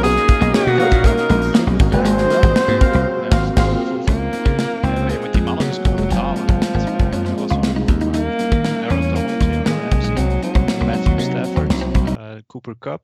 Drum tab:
CC |----------------|----------x-x---|----------------|----------------|
HH |xxxx-xxxxxxx-xxx|xxxx-xxx--------|x-xx--xxxxxx-xxx|x-xx--xxx-xx--xx|
SD |-oo-o----o--o---|-oo-o-----o-o---|--o-o-------o---|----o----o--o---|
BD |--o----oo-----o-|---o--o---o-o---|o--o------o---o-|---o---o------o-|

CC |----------------|----------------|
HH |x-xx--xxxxxx--xx|xxxx--xxx-xx--xx|
SD |--o-o----o--o---|----o-------o---|
BD |---o------o---o-|---o---o------o-|